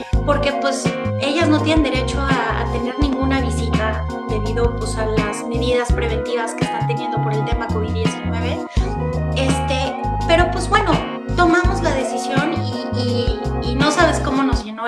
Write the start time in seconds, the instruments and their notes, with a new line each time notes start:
Already playing: horn section C5 F#5, tonewheel organ G#5
0.13 fingered electric bass G#1, tonewheel organ A#3 C4 F#4, horn section C6, kick, closed hi-hat
0.32 closed hi-hat
0.49 clean electric guitar F5, closed hi-hat
0.72 clean electric guitar D#5
0.85 clean electric guitar D#3 A#3 C4 F#4, muted fingered electric bass stroke, snare, closed hi-hat
0.89 clean electric guitar C5
1.05 fingered electric bass G#2, closed hi-hat
1.21 tonewheel organ A#3 C4 F#4, closed hi-hat
1.41 fingered electric bass G#2
1.58 tonewheel organ A#3 C4 F#4, clean electric guitar A#4, closed hi-hat
1.77 clean electric guitar G#4, kick
1.94 fingered electric bass C2, clean electric guitar A#4, closed hi-hat
2.13 fingered electric bass C2, closed hi-hat
2.29 clean electric guitar D#3 A#3 C4 F#4, tonewheel organ A#3 C4 F#4, snare, closed hi-hat
2.35 clean electric guitar G#4
2.50 fingered electric bass C2
2.66 open hi-hat
2.85 closed hi-hat
3.00 tonewheel organ A#3 C4 F#4, kick, closed hi-hat
3.22 fingered electric bass D#2
3.38 fingered electric bass D#2, closed hi-hat
3.57 snare, closed hi-hat
3.73 clean electric guitar D#3 A#3 C4 F#4, snare, closed hi-hat
3.93 closed hi-hat
4.08 tonewheel organ A#3 C4 F#4, closed hi-hat
4.29 fingered electric bass G#1, snare, closed hi-hat
4.45 tonewheel organ A#3 C4 F#4, closed hi-hat
4.64 kick
4.81 closed hi-hat
5.17 clean electric guitar D#3 A#3 C4 F#4, tonewheel organ A#3 C4 D#4, snare, closed hi-hat
5.54 fingered electric bass C2, open hi-hat
5.89 fingered electric bass C#2, tonewheel organ B3 D#4 F4, clean electric guitar G#4, horn section D#5 F5 B5, kick, closed hi-hat
6.09 clean electric guitar B4, snare, closed hi-hat
6.25 closed hi-hat
6.30 clean electric guitar C#5
6.49 clean electric guitar D#5
6.61 clean electric guitar F3 B3 D#4 G#4, muted fingered electric bass stroke, snare, closed hi-hat
6.66 clean electric guitar G#5
6.80 fingered electric bass C#3, closed hi-hat
6.97 tonewheel organ B3 D#4 F4, closed hi-hat
7.01 clean electric guitar G#5
7.17 fingered electric bass C#3
7.32 tonewheel organ B3 D#4 F4, closed hi-hat
7.52 kick
7.69 fingered electric bass F2, closed hi-hat
7.88 fingered electric bass F2, snare, closed hi-hat
8.05 clean electric guitar F3 B3 D#4 G#4, tonewheel organ B3 D#4 F4, muted fingered electric bass stroke, snare, closed hi-hat
8.24 fingered electric bass F2
8.41 open hi-hat
8.60 closed hi-hat
8.75 fingered electric bass G#1, tonewheel organ A#3 C4 F#4, horn section C4 D#5 A#5, kick, closed hi-hat
8.81 clean electric guitar G#4
8.96 fingered electric bass D#2, clean electric guitar B4
9.13 fingered electric bass D#2, closed hi-hat
9.17 clean electric guitar D#5
9.32 clean electric guitar D#5, closed hi-hat
9.48 clean electric guitar D#3 A#3 C4 F#4 G#5, snare, closed hi-hat
9.68 closed hi-hat
9.84 tonewheel organ A#3 C4 F#4, closed hi-hat
9.88 clean electric guitar G#5
10.04 fingered electric bass G#1, closed hi-hat
10.19 tonewheel organ A#3 C4 F#4, closed hi-hat
10.40 kick
10.57 closed hi-hat
10.76 snare
10.92 clean electric guitar D#3 A#3 C4 F#4, tonewheel organ A#3 C4 F#4, snare, closed hi-hat
11.29 fingered electric bass G#1, open hi-hat
11.48 snare
11.64 fingered electric bass G#1, tonewheel organ A#3 C4 F#4, kick, closed hi-hat
11.84 closed hi-hat
12.01 clean electric guitar F#5, closed hi-hat
12.36 clean electric guitar D#3 A#3 C4 F#4, muted fingered electric bass stroke, snare, closed hi-hat
12.56 fingered electric bass G#2, closed hi-hat
12.71 tonewheel organ A#3 C4 F#4, clean electric guitar D#5, closed hi-hat
12.92 fingered electric bass G#2, clean electric guitar B4
13.08 tonewheel organ A#3 C4 F#4, horn section G#5, closed hi-hat
13.27 clean electric guitar G#4, kick
13.44 fingered electric bass C2, closed hi-hat
13.63 fingered electric bass C2, snare, closed hi-hat
13.80 clean electric guitar D#3 A#3 C4 F#4, tonewheel organ A#3 C4 F#4, snare, closed hi-hat
13.84 clean electric guitar G#4
14.00 fingered electric bass C2
14.17 open hi-hat
14.35 snare, closed hi-hat
14.52 tonewheel organ A#3 C4 F#4, kick, closed hi-hat